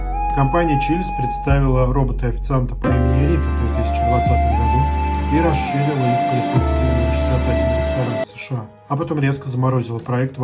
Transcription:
0.00 1.45 F#1 loud
0.00 2.81 B3 medium
0.00 2.83 E4 medium
0.00 2.84 G#4 medium
0.00 2.85 A4 medium
0.00 0.13 F#5 medium
0.12 2.42 G#5 loud
1.49 2.83 F#1 loud
2.84 4.22 D2 loud
2.84 8.24 C3 medium
2.84 8.24 D3 medium
2.84 8.24 F3 medium
2.84 8.24 G3 medium
2.84 6.51 C4 medium
2.84 6.52 D4 medium
2.84 8.24 D4 medium
2.89 6.53 F4 medium
2.89 6.55 G4 medium
3.74 3.83 E5 medium
3.82 4.52 F5 loud
4.26 5.60 D2 loud
4.51 5.42 A5 loud
5.43 5.63 G5 loud
5.66 6.60 F5 loud
6.53 7.91 D2 loud
6.53 8.24 C3 medium
6.53 8.24 E4 medium
6.58 8.24 F4 medium
6.58 8.24 A4 medium
6.58 8.24 E5 loud

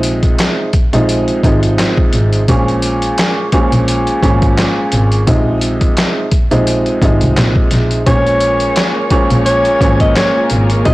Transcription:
0.00 0.26 A#1 loud
0.00 0.66 C3 medium
0.00 0.66 F3 medium
0.00 0.66 G#3 medium
0.00 0.66 D#4 loud
0.00 closed hi-hat medium
0.23 kick medium
0.23 closed hi-hat medium
0.39 snare loud
0.39 clap medium
0.39 closed hi-hat loud
0.73 kick loud
0.73 closed hi-hat medium
0.93 1.06 A#1 medium
0.93 1.40 C3 medium
0.93 1.40 F3 medium
0.93 1.40 G#3 medium
0.93 1.40 D#4 loud
0.93 closed hi-hat medium
1.09 closed hi-hat medium
1.28 closed hi-hat soft
1.43 1.72 G#1 loud
1.43 2.41 C3 loud
1.43 2.41 F3 medium
1.43 2.41 G#3 medium
1.43 2.41 D#4 loud
1.43 kick loud
1.43 closed hi-hat medium
1.63 closed hi-hat medium
1.79 snare loud
1.79 clap medium
1.79 closed hi-hat medium
1.98 kick loud
2.13 2.42 G#1 medium
2.13 closed hi-hat medium
2.33 closed hi-hat medium
2.48 3.05 A#1 loud
2.48 3.45 A#2 medium
2.48 3.45 F3 medium
2.48 3.46 G#3 medium
2.48 3.46 C#4 loud
2.48 kick loud
2.48 closed hi-hat loud
2.68 closed hi-hat soft
2.82 closed hi-hat medium
3.02 closed hi-hat medium
3.18 snare loud
3.18 clap medium
3.18 closed hi-hat medium
3.52 4.18 A#2 loud
3.52 4.18 F3 medium
3.52 4.18 G#3 loud
3.52 4.18 C#4 loud
3.52 kick loud
3.52 closed hi-hat medium
3.72 3.85 A#1 loud
3.72 closed hi-hat medium
3.88 closed hi-hat medium
4.07 closed hi-hat soft
4.22 4.51 G#1 medium
4.22 5.19 A#2 loud
4.22 5.20 F3 medium
4.22 5.20 G#3 medium
4.22 5.20 C#4 loud
4.22 kick loud
4.22 closed hi-hat medium
4.42 kick medium
4.42 closed hi-hat medium
4.58 snare loud
4.58 clap medium
4.58 closed hi-hat medium
4.92 5.21 G#1 loud
4.92 closed hi-hat medium
5.12 closed hi-hat soft
5.27 5.84 A#1 loud
5.27 6.24 C3 loud
5.27 6.24 F3 medium
5.27 6.24 G#3 medium
5.27 6.24 D#4 loud
5.27 kick loud
5.27 closed hi-hat loud
5.61 closed hi-hat medium
5.81 kick medium
5.81 closed hi-hat medium
5.97 snare loud
5.97 clap medium
5.97 closed hi-hat loud
6.31 kick loud
6.31 closed hi-hat medium
6.51 6.64 A#1 medium
6.51 6.98 C3 medium
6.51 6.98 F3 medium
6.51 6.98 G#3 medium
6.51 6.98 D#4 loud
6.51 closed hi-hat medium
6.67 closed hi-hat medium
6.86 closed hi-hat soft
7.02 7.17 G#1 medium
7.02 7.99 C3 loud
7.02 7.99 F3 medium
7.02 7.99 G#3 medium
7.02 7.99 D#4 loud
7.02 kick loud
7.02 closed hi-hat medium
7.21 7.34 C2 medium
7.21 closed hi-hat medium
7.37 7.66 A#2 loud
7.37 snare loud
7.37 clap medium
7.37 closed hi-hat medium
7.56 kick loud
7.71 8.00 A#1 loud
7.71 snare soft
7.71 closed hi-hat medium
7.91 closed hi-hat medium
8.06 8.63 A#1 loud
8.06 9.03 A#2 medium
8.06 9.03 F3 medium
8.06 9.04 G#3 medium
8.06 10.94 A#3 medium
8.06 9.04 C#4 loud
8.06 10.94 F4 medium
8.06 10.94 G#4 medium
8.06 10.94 A#4 medium
8.06 10.83 C#5 medium
8.06 8.91 C#5 loud
8.06 kick loud
8.06 closed hi-hat loud
8.26 closed hi-hat soft
8.40 closed hi-hat medium
8.60 closed hi-hat medium
8.76 snare loud
8.76 clap medium
8.76 closed hi-hat medium
9.10 9.76 A#2 loud
9.10 9.76 F3 medium
9.10 9.76 G#3 medium
9.10 9.76 C#4 loud
9.10 kick loud
9.10 closed hi-hat medium
9.30 9.43 A#1 loud
9.30 closed hi-hat medium
9.46 9.96 C#5 medium
9.46 closed hi-hat medium
9.65 closed hi-hat soft
9.80 10.09 G#1 loud
9.80 10.77 A#2 loud
9.80 10.78 F3 medium
9.80 10.78 G#3 medium
9.80 10.78 C#4 loud
9.80 kick loud
9.80 closed hi-hat medium
10.00 10.15 D#5 medium
10.00 kick loud
10.00 closed hi-hat medium
10.16 10.48 C#5 medium
10.16 snare loud
10.16 clap medium
10.16 closed hi-hat medium
10.50 10.79 G#1 loud
10.50 closed hi-hat medium
10.70 closed hi-hat medium
10.85 10.94 A#1 loud
10.85 10.94 C3 medium
10.85 10.94 F3 medium
10.85 10.94 G#3 medium
10.85 10.94 D#4 loud
10.85 10.94 D#5 loud
10.85 kick loud
10.85 closed hi-hat loud

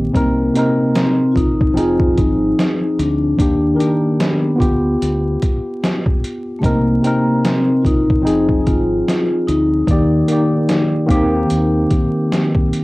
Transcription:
0.00 0.16 D#3 medium
0.00 0.16 A#3 medium
0.00 0.13 C4 medium
0.00 0.16 G4 medium
0.12 0.49 C2 medium
0.12 0.50 C3 medium
0.12 0.51 C4 medium
0.12 0.52 D#4 medium
0.12 kick loud
0.12 closed hi-hat medium
0.16 0.92 A#3 medium
0.16 0.53 A#4 medium
0.54 1.76 C3 medium
0.54 1.74 C4 medium
0.54 1.76 D#4 medium
0.54 closed hi-hat medium
0.58 1.78 A#4 medium
0.95 1.33 C4 medium
0.95 snare loud
0.95 closed hi-hat medium
1.32 1.37 F4 medium
1.32 kick medium
1.36 1.78 A#1 medium
1.36 1.78 D#4 medium
1.36 closed hi-hat medium
1.61 kick loud
1.74 3.23 F3 medium
1.74 3.24 C4 medium
1.74 3.25 D#4 medium
1.74 2.15 F4 loud
1.74 closed hi-hat medium
1.78 2.11 F1 loud
1.78 3.26 G#4 medium
2.00 kick medium
2.18 2.52 G#1 medium
2.18 3.01 D#4 loud
2.18 kick medium
2.18 closed hi-hat medium
2.59 snare loud
2.59 closed hi-hat medium
2.99 3.33 D2 loud
2.99 3.76 D4 loud
2.99 closed hi-hat medium
3.37 3.73 D#2 loud
3.37 3.73 D#3 medium
3.37 3.75 A#3 medium
3.37 3.76 D4 medium
3.37 kick loud
3.37 closed hi-hat medium
3.41 3.77 G4 medium
3.75 4.58 D#3 medium
3.75 4.60 D4 medium
3.75 4.59 A#4 medium
3.80 4.22 A#3 medium
3.80 4.59 G4 medium
3.80 closed hi-hat medium
4.20 5.39 B3 medium
4.20 snare loud
4.20 closed hi-hat medium
4.56 6.06 B3 medium
4.56 6.08 F4 medium
4.60 4.95 D2 medium
4.60 6.09 G4 medium
4.60 kick medium
4.60 closed hi-hat medium
5.02 5.36 D2 medium
5.02 closed hi-hat loud
5.42 kick medium
5.42 closed hi-hat medium
5.84 snare loud
5.84 closed hi-hat medium
6.06 kick loud
6.24 closed hi-hat medium
6.59 6.99 C3 medium
6.59 6.64 A3 medium
6.59 7.00 C4 medium
6.63 6.97 C2 medium
6.63 7.47 A#3 medium
6.63 7.00 D#4 medium
6.63 7.01 A#4 medium
6.63 kick loud
6.63 closed hi-hat medium
7.02 8.25 C3 medium
7.02 8.22 C4 medium
7.02 8.23 D#4 medium
7.02 closed hi-hat medium
7.07 8.27 A#4 medium
7.45 7.81 C4 medium
7.45 snare loud
7.45 closed hi-hat medium
7.82 8.19 A#1 medium
7.82 7.86 F4 medium
7.82 kick medium
7.82 closed hi-hat medium
7.86 8.25 D#4 loud
8.10 kick medium
8.22 9.72 F3 medium
8.22 9.72 C4 medium
8.22 9.73 D#4 medium
8.26 8.60 F1 medium
8.26 8.64 D#4 loud
8.26 9.74 G#4 medium
8.26 closed hi-hat loud
8.49 kick medium
8.66 9.01 G#1 medium
8.66 9.50 F4 medium
8.66 kick medium
8.66 closed hi-hat medium
9.08 snare loud
9.08 closed hi-hat medium
9.47 9.82 D2 loud
9.47 11.86 D#4 medium
9.47 closed hi-hat medium
9.87 10.22 D#2 medium
9.87 10.25 D#3 medium
9.87 10.25 A#3 medium
9.87 10.26 D5 medium
9.87 kick loud
9.87 closed hi-hat medium
9.93 10.27 G4 medium
10.28 11.05 D#3 medium
10.28 11.07 A#3 medium
10.28 11.11 D5 medium
10.28 closed hi-hat medium
10.33 11.10 G4 medium
10.69 snare loud
10.69 closed hi-hat medium
11.06 11.43 D#2 medium
11.06 12.56 D#3 medium
11.06 12.57 A#3 medium
11.06 12.57 C4 medium
11.06 kick medium
11.10 12.58 G4 loud
11.10 closed hi-hat medium
11.50 11.84 D#2 medium
11.50 closed hi-hat medium
11.91 kick medium
11.91 closed hi-hat medium
12.32 snare medium
12.32 closed hi-hat medium
12.55 kick loud
12.73 closed hi-hat medium

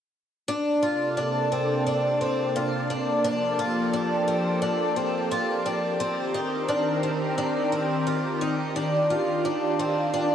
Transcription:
0.48 3.21 C3 medium
0.48 5.96 A#3 medium
0.48 0.83 D4 medium
0.48 3.22 D4 medium
0.48 3.22 A4 medium
0.83 1.17 F4 medium
1.17 1.52 D4 medium
1.52 1.86 C4 medium
1.87 2.21 D4 medium
2.21 2.55 C4 medium
2.56 2.90 F4 medium
2.90 3.23 D4 medium
3.23 5.97 F3 medium
3.23 3.59 D4 medium
3.23 10.34 G4 medium
3.23 5.97 A4 medium
3.59 3.93 F4 medium
3.94 4.27 D4 medium
4.28 4.62 C4 medium
4.62 4.96 D4 medium
4.96 5.31 C4 medium
5.31 5.66 F4 medium
5.66 6.00 D4 medium
6.00 10.34 D#3 medium
6.00 8.73 C4 medium
6.00 6.34 C4 medium
6.00 8.73 A#4 medium
6.34 6.68 D#4 medium
6.69 7.03 D4 medium
7.03 7.37 C4 medium
7.38 7.72 D4 medium
7.72 8.07 C4 medium
8.07 8.41 F4 medium
8.41 8.76 D#4 medium
8.75 10.34 D4 medium
8.75 9.10 D4 medium
8.75 10.34 F4 medium
9.10 9.45 F4 medium
9.45 9.79 D4 medium
9.79 10.13 C4 medium
10.14 10.34 D4 medium

